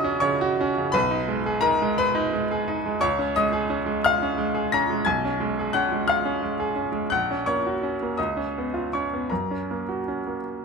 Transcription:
grand piano
Already playing: A#1 C#3 C#4 F#4 D#5 F#5 G#5 D#6 F#6 G#6
0.04 C#4
0.20 C#3 C#5 C#6
0.41 F#4
0.61 C#4
0.78 C#3
0.92 B1 B4 B5
1.11 D#4
1.28 G#3
1.46 G#4
1.61 D#4 A#4 A#5
1.82 G#3
1.98 B4 B5
2.15 D#4
2.33 G#3
2.51 G#4
2.68 D#4
2.86 G#3
3.01 C#2 C#5 C#6
3.19 C#4
3.36 G#3 D#5 D#6
3.53 G#4
3.70 C#4
3.86 G#3
4.04 F5 F6
4.23 C#4
4.38 G#3
4.55 G#4
4.72 C#4 A#5 A#6
4.90 G#3
5.05 B1 G#5 G#6
5.25 C#4
5.40 G#3
5.59 G#4
5.73 C#4 F#5 F#6
5.92 G#3
6.08 F5 F6
6.25 C#4
6.43 G#3
6.60 G#4
6.76 C#4
6.92 G#3
7.10 A#1 F#5 F#6
7.31 C#4
7.46 A#3 C#5 C#6
7.66 F#4
7.83 C#4
8.03 A#3
8.17 C#2 D#5 D#6
8.37 C#4
8.58 B3
8.74 F4
8.93 C#4 C#5 C#6
9.13 B3
9.30 F#2 A#4 A#5
9.51 C#4
9.71 A#3
9.89 F#4
10.08 C#4
10.27 A#3

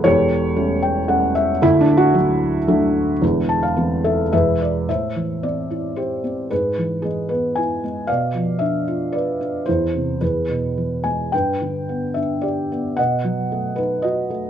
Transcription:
felt piano
0.04 E1 E2 G4 A4 C#5
0.56 G3 A3 C#4
0.82 G5
1.08 G3 A3 C#4 F#5
1.35 E5
1.62 D1 D2 A3 E4
1.81 D4
1.97 F#4
2.14 F#3 A3 D4
2.68 D3 F#3 A3 D4
3.22 E1 E2
3.49 A5
3.63 F5
3.76 E3 A3 C4
4.05 A4 E5
4.33 E1 E2 G#4 B4 E5
4.62 D5
4.89 A2 C5 E5
5.16 E3
5.43 C4 D5
5.71 E4
5.96 G4 C5
6.24 C4
6.51 G#2 G#4 B4
6.78 E3
7.02 G#3 G#4
7.29 B3 B4
7.55 E4 G#5
7.84 G#3
8.07 B2 D5 F5
8.35 F3
8.59 D4 E5
8.88 F4
9.12 B4 D5
9.41 D4
9.66 E2 E4 C5
9.96 C3
10.21 E2 G#4 B4
10.49 B2
10.77 E3
11.04 G#3 G#5
11.32 G2 B4 G5
11.62 D3
11.89 B3
12.14 D4 E5
12.42 G4 D5
12.72 B3
12.97 B2 D#5 F#5
13.24 F#3
13.52 A3
13.76 D#4 B4
14.02 F#4 D#5
14.30 A3

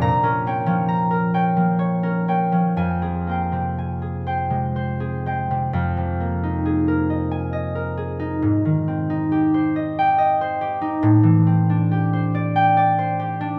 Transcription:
harp
Already playing: F3
0.01 A#2 A#5
0.23 C#4 A#4
0.47 C4 C#5 G5
0.66 F3 C#4
0.88 A#5
1.11 A#4
1.34 C#5 G5
1.57 F3 A#3
1.79 C#5
2.03 C#4 A#4
2.28 A#3 C#5 G5
2.52 F3 C#4
2.77 F2 G#5
3.02 C4 G#4
3.27 A#3 C5
3.31 G5
3.52 C3 C4
3.78 G#5
4.02 G#4
4.27 C5 G5
4.50 C3 G#3
4.76 C5
5.00 C4 G#4
5.26 G#3 C5 G5
5.51 C3 C4
5.73 F2
5.97 C3
6.20 A#3
6.43 D#4
6.66 G#4
6.88 A#4
7.10 D#5
7.31 G#5
7.53 D#5
7.75 A#4
7.97 G#4
8.20 D#4
8.42 G#2
8.65 D#3
8.88 C4
9.10 D#4
9.32 G4
9.54 C5
9.76 D#5
9.99 G5
10.18 D#5
10.41 C5
10.61 G4
10.81 D#4
11.03 A2
11.23 E3
11.47 C4
11.70 D4
11.92 G4
12.13 C5
12.35 D5
12.56 G5
12.77 D5
12.99 C5
13.20 G4
13.41 D4

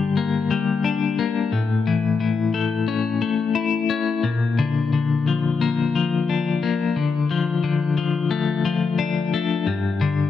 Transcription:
clean electric guitar
Already playing: G2 D3 G3
0.17 A#3
0.51 G3
0.84 D4
1.19 A#3
1.52 A2
1.87 E3
2.20 E3
2.54 A3
2.88 C#4
3.22 A3
3.55 E4
3.90 C#4
4.23 A#2
4.59 D3
4.93 D3
5.27 F3
5.61 A#3
5.95 F3
6.29 D4
6.63 A#3
6.96 D3
7.31 F3
7.64 D3
7.98 F3
8.31 A3
8.65 F3
8.99 D4
9.34 A3
9.67 G2
10.01 D3

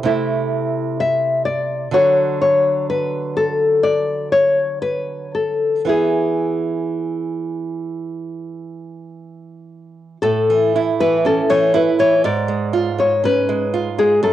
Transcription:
nylon-string guitar
0.03 C3 A3 E4
1.00 E5
1.45 D5
1.91 D3 F#3 F#4 C#5
2.41 C#5
2.90 B4
3.37 A4
3.83 D5
4.32 C#5
4.82 B4
5.35 A4
5.85 E3 B3 E4
5.89 G#4
10.22 A2 A4
10.50 E3
10.76 E4
11.00 E3 B4
11.25 C#4 A4
11.50 E3 C#5
11.74 E4 B4
11.99 E3 C#5
12.24 G#2 D5
12.48 G#3
12.73 F4
12.98 G#3 C#5
13.24 C#4 B4
13.49 G#3
13.74 F4
13.98 G#3 G#4
14.23 F#2 A4

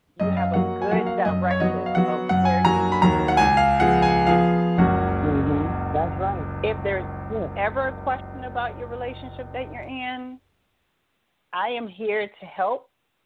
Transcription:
grand piano
0.20 F#2 D#5
0.37 F5
0.54 F#3 A#3 F#4 F#5
0.82 G#5
0.91 F#3 A#3 F#4 F#5
1.07 F5
1.25 F#2 D#5
1.51 C#5
1.60 F#3 B3 F#4 D#5
1.86 F5
1.95 F#3 B3 F#4 F#5
2.29 F#2 F#5
2.45 G#5
2.65 F#3 A#3 F#4 A#5
2.92 B5
3.02 D#2 F#3 A#3 F#4 A#5
3.28 F#5
3.37 C#2 G#5
3.57 F5
3.80 F3 B3 G#4 F#5
4.02 G#5
4.27 F3 B3 G#4 F5
4.78 F#1 C#2 F#3 A#3 C#4 F#4 F#5

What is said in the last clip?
you have a good directive of where you need to go. Mhm. That's right. If there's Yeah. ever a question about your relationship that you're in, I am here to help